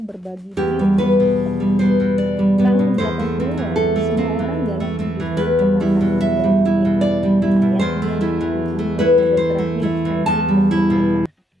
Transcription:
nylon-string guitar
0.57 E2 G4
0.79 G3
0.98 G3 B3 B4
1.20 B2
1.60 G3
1.79 G3 B3 C5
2.00 B2
2.18 D5
2.39 G3
2.58 G3 B3
2.79 B2
2.98 E2 C5
3.19 A3
3.40 A3 C4
3.58 E3
3.76 A4
3.96 A3
4.17 A3 C4
4.39 E3
4.80 A3
4.99 A3 C4
5.20 E3
5.37 E2 B4
5.59 G3
5.80 G3 E4
6.01 B2
6.21 E5
6.44 G3
6.65 G3 E4
6.85 B2
7.01 D5
7.23 G3
7.42 G3 E4
7.62 B2
7.79 E2 C5
8.02 A3
8.21 A3 E4
8.41 E3
8.79 A3
8.99 A3 E4 B4
9.18 E3
9.37 C5
9.58 A3
9.82 A3 E4
10.05 E3
10.26 E2 A5
10.49 G3
10.71 G3 E4
10.90 B2

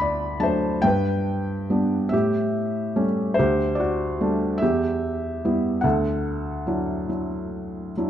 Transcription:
felt piano
Already playing: D2 D5 A5
0.00 D5 B5
0.40 F#3 A3 D4 C5 A5
0.82 G2 G5
0.86 B4
1.70 G3 B3 D4
2.09 A2 E5
2.13 G4
2.96 G3 A3 C#4
3.34 C5
3.39 D2 G4
3.75 D5
3.80 F#4
4.21 G3 A3 D4
4.58 E5
4.62 E2 G4
5.45 G3 B3 E4
5.81 D2 A4 F#5
6.67 F#3 D4 E4
7.09 F#3 D4 E4
7.97 F#3 D4 E4

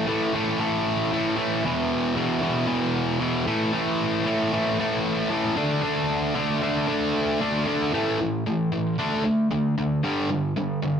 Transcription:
distorted electric guitar
0.07 A2 E3 A3
0.34 A2 E3 A3
0.59 A2 E3 A3
1.12 A2 E3 A3
1.37 A2 E3 A3
1.65 E2 B2 E3
2.16 E2 B2 E3
2.42 E2 B2 E3
2.67 E2 B2 E3
3.20 E2 B2 E3
3.46 A2 E3 A3
3.73 A2 E3 A3
4.25 A2 E3 A3
4.52 A2 E3 A3
4.79 A2 E3 A3
5.30 A2 E3 A3
5.56 D3 A3 D4
5.82 D3 A3 D4
6.35 D3 A3 D4
6.62 D3 A3 D4
6.87 D3 A3 D4
7.40 D3 A3 D4
7.66 D3 A3 D4
7.93 A2 E3 A3
8.20 A2 E3
8.46 A2 E3
8.72 A2 E3
8.99 D3 A3 D4
9.25 D3 A3
9.51 D3 A3
9.78 D3 A3
10.03 G2 D3 G3
10.30 G2 D3
10.56 G2 D3
10.82 G2 D3

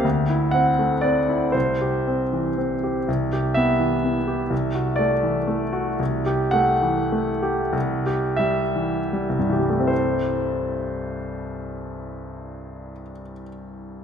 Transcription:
grand piano
0.04 D2
0.29 E4
0.51 C4 F#5
0.79 A3
1.01 C4 D5
1.29 E4
1.52 C2 C5
1.81 G4
2.08 C4
2.33 E3
2.58 C4
2.83 G4
3.08 C2
3.33 G4
3.54 B3 E5
3.79 E3
4.04 B3
4.27 G4
4.50 C2
4.75 F#4
4.96 A3 D5
5.23 E3
5.47 A3
5.73 F#4
5.99 C2
6.26 G4
6.51 A3 F#5
6.82 E3
7.12 A3
7.43 G4
7.73 C2
8.06 G4
8.36 G3 E5
8.76 E3
9.13 G3
9.29 C2
9.39 G2
9.49 E3 G4
9.60 G3
9.70 A3
9.80 C4
9.87 C5

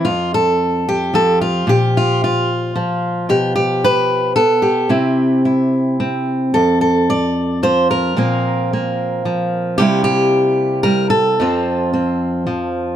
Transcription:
steel-string acoustic guitar
0.05 F2 F4
0.34 A4
0.89 G4
1.14 F3 A4
1.41 F4
1.67 A#2 G4
1.97 F4
2.24 F4
2.76 F3
3.29 B2 G4
3.56 G4
3.84 B4
4.36 B3 A4
4.62 G4
4.89 C3 C4 E4
5.45 E4
6.00 C4
6.54 F2 A4
6.81 A4
7.10 D5
7.63 F3 C5
7.91 A#4
8.17 A#2 F3 A#3 C4
8.73 A#3
9.25 F3
9.78 C3 G3 A#3 E4 G4
10.04 G4
10.83 G3 A#4
11.10 A4
11.40 F2 F3 C4 F4
11.94 C4
12.47 F3

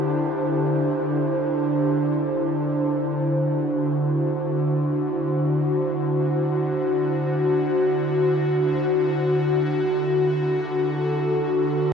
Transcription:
analog synth pad
Already playing: D3 D4 E4 G4 C5
3.36 F#4
10.55 A4
11.72 B4

